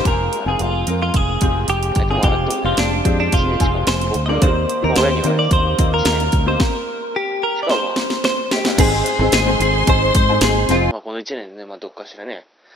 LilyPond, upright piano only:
<<
  \new Staff \with { instrumentName = "Upright piano" } { \time 4/4 \key f \dorian \tempo 4 = 110 <aes c' f' aes'>8 r16 <aes c' f' aes'>8 r16 <aes c' f' bes'>8. r16 <aes c' f' g'>4 r16 <aes c' f' aes'>16 | <aes c' f' c''>8 r16 <aes c' f' g'>8 r16 <aes c' f' g'>8. r16 <aes c' f' aes'>4 r16 <aes c' f' bes'>16 | <bes c' ees' g'>8 r16 <bes c' ees' g'>8 r16 <bes c' ees' bes'>8. r16 <bes c' ees' f'>4 r16 <bes c' ees' g'>16 | r1 |
<aes c' ees' aes' c''>8 r16 <aes c' ees' aes' c''>8 <aes c' ees' aes' c''>8 r16 <aes c' ees' aes' c''>8 r16 <aes c' ees' aes' c''>8 r16 <aes c' ees' aes' c''>8 | }
  \new Staff \with { instrumentName = "Upright piano" } { \clef bass \time 4/4 \key f \dorian r1 | r1 | ees4. r2 r8 | r1 |
aes,4. r2 r8 | }
>>